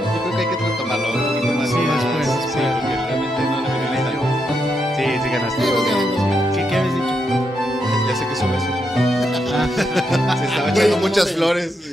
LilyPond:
<<
  \new Staff \with { instrumentName = "Violin" } { \time 4/4 \key a \dorian \tempo 4 = 108 a''8 b''8 c'''8 d'''8 e'''8 d'''8 cis'''8 b''8 | a''8 g''8 fis''8 e''8 a''8 fis''8 g''8 a''8 | fis''8 g''8 a''8 b''8 c'''8 b''8 a''16 g''8 fis''16 | e''8 fis''8 g''8 a''8 b''8 a''8 fis''16 g''8 fis''16 |
dis''8 e''8 fis''8 g''8 a''8 g''8 fis''8 e''8 | }
  \new Staff \with { instrumentName = "Violin section" } { \time 4/4 \key a \dorian a''8 b''8 c'''8 d'''8 e'''8 d'''8 cis'''8 b''8 | a''8 g''8 fis''8 e''8 a''8 fis''8 g''8 a''8 | fis''8 g''8 a''8 b''8 c'''8 b''8 a''16 g''8 fis''16 | e''8 fis''8 g''8 a''8 b''8 a''8 fis''16 g''8 fis''16 |
dis''8 e''8 fis''8 g''8 a''8 g''8 fis''8 e''8 | }
  \new Staff \with { instrumentName = "Violin section" } { \time 4/4 \key a \dorian c''8 c''8 c''8 c''8 gis'8 gis'8 gis'8 gis'8 | a'8 a'8 a'8 a'8 a'8 a'8 a'8 a'8 | b'4 a'4 g'4 g'4 | g'2 fis'4 a'4 |
fis'2 e'4 e'4 | }
  \new Staff \with { instrumentName = "Viola section" } { \time 4/4 \key a \dorian e'8 e'8 e'8 e'8 d'8 d'8 d'8 d'8 | e'8 e'8 e'8 e'8 e'8 e'8 e'8 e'8 | d'4 e'4 d'4 d'4 | c'4 c'2. |
b2 g2 | }
  \new Staff \with { instrumentName = "Harpsichord" } { \time 4/4 \key a \dorian <a e' c''>2 <gis d' b'>2 | <a e' a'>1 | <a d' a'>2 <d' d''>2 | <e' c''>2 <fis' c''>2 |
<b fis' b'>2 <e' e''>2 | }
  \new Staff \with { instrumentName = "Harpsichord" } { \clef bass \time 4/4 \key a \dorian a,8 a,8 a,8 a,8 b,8 b,8 b,8 b,8 | c8 c8 c8 c8 c8 c8 c8 c8 | d4 c4 b,4 g,4 | c4 b,4 a,4 fis,4 |
b,4 b4 c4 g,4 | }
  \new Staff \with { instrumentName = "Cello section" } { \clef bass \time 4/4 \key a \dorian a,8 a,8 a,8 a,8 b,8 b,8 b,8 b,8 | c8 c8 c8 c8 c8 c8 c8 c8 | d4 c4 b,4 g,4 | c4 b,4 a,4 fis,4 |
b,4 b4 c4 g,4 | }
>>